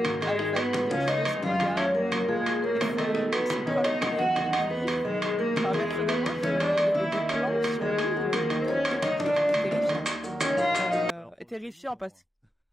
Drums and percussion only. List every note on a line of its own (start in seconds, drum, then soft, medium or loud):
0.05 high bongo soft
0.05 low bongo medium
0.05 high conga medium
0.05 high timbale medium
0.05 claves medium
0.22 high conga medium
0.22 high timbale medium
0.39 high bongo medium
0.39 high conga soft
0.56 high bongo soft
0.56 high conga soft
0.56 high timbale medium
0.56 claves medium
0.73 high bongo soft
0.73 high conga medium
0.73 high timbale medium
0.91 high conga medium
1.08 high bongo medium
1.08 high conga soft
1.08 high timbale medium
1.25 high bongo soft
1.25 high conga soft
1.25 high timbale medium
1.25 claves medium
1.43 high bongo soft
1.43 low bongo medium
1.43 high conga medium
1.60 high conga medium
1.60 high timbale medium
1.77 high bongo medium
1.77 high conga soft
1.77 high timbale medium
1.77 claves medium
1.95 high bongo soft
1.95 high conga soft
2.12 high bongo soft
2.12 high conga medium
2.12 high timbale medium
2.12 claves medium
2.46 high bongo medium
2.46 high conga soft
2.46 high timbale medium
2.64 high bongo soft
2.64 high conga soft
2.81 high bongo soft
2.81 low bongo medium
2.81 high conga medium
2.81 high timbale medium
2.81 low timbale medium
2.81 claves medium
2.98 high conga medium
2.98 high timbale medium
3.15 high bongo medium
3.15 high conga soft
3.33 high bongo soft
3.33 high conga soft
3.33 high timbale medium
3.33 claves medium
3.50 high bongo medium
3.50 high conga medium
3.50 high timbale medium
3.67 high conga medium
3.84 high bongo medium
3.84 high conga medium
3.84 high timbale medium
4.01 high bongo soft
4.01 low conga medium
4.01 high timbale medium
4.01 claves medium
4.19 high bongo soft
4.19 low bongo medium
4.36 low conga medium
4.36 high timbale medium
4.53 high bongo medium
4.53 high conga soft
4.53 high timbale medium
4.53 claves medium
4.70 high bongo soft
4.70 high conga soft
4.87 high bongo soft
4.87 high conga medium
4.87 high timbale medium
4.87 claves medium
5.22 high bongo medium
5.22 high conga soft
5.22 high timbale medium
5.39 high bongo soft
5.39 high conga soft
5.56 high bongo soft
5.56 low bongo medium
5.56 high conga medium
5.56 high timbale medium
5.56 low timbale medium
5.56 claves medium
5.73 high conga medium
5.73 high timbale medium
5.91 high bongo medium
5.91 high conga soft
6.08 high bongo soft
6.08 high conga soft
6.08 high timbale medium
6.08 claves soft
6.25 high bongo soft
6.25 high conga medium
6.25 high timbale medium
6.43 high conga medium
6.60 high bongo medium
6.60 high conga soft
6.60 high timbale medium
6.78 high bongo soft
6.78 high conga soft
6.78 high timbale medium
6.78 claves medium
6.95 high bongo soft
6.95 low bongo medium
6.95 high conga medium
7.12 high conga medium
7.12 high timbale medium
7.29 high bongo medium
7.29 high conga soft
7.29 high timbale medium
7.29 claves medium
7.47 high bongo soft
7.47 high conga soft
7.64 high bongo soft
7.64 high conga medium
7.64 high timbale medium
7.64 claves medium
7.98 high bongo medium
7.98 high conga soft
7.98 high timbale medium
8.17 high bongo soft
8.17 high conga soft
8.33 high bongo soft
8.33 low bongo medium
8.33 high conga medium
8.33 high timbale medium
8.33 claves medium
8.50 high conga medium
8.50 high timbale medium
8.68 high bongo medium
8.68 high conga soft
8.85 high conga soft
8.85 high timbale medium
8.85 claves medium
8.91 high bongo medium
9.02 low bongo medium
9.02 high conga medium
9.02 high timbale medium
9.20 high conga medium
9.26 low bongo medium
9.36 high conga soft
9.36 high timbale medium
9.49 low bongo medium
9.54 high conga soft
9.54 high timbale medium
9.54 claves medium
9.61 low bongo medium
9.71 low bongo medium
9.71 high conga medium
9.71 low timbale medium
9.84 low bongo medium
9.89 high conga medium
9.89 high timbale medium
9.95 low bongo medium
10.06 high bongo medium
10.06 high timbale medium
10.06 claves medium
10.06 maracas medium
10.23 high bongo soft
10.23 high conga soft
10.23 maracas soft
10.41 high bongo medium
10.41 high conga medium
10.41 high timbale medium
10.41 claves medium
10.41 maracas medium
10.58 maracas soft
10.75 high bongo medium
10.75 high conga soft
10.75 high timbale medium
10.75 maracas medium
10.92 high bongo soft
10.92 high conga soft
10.92 maracas soft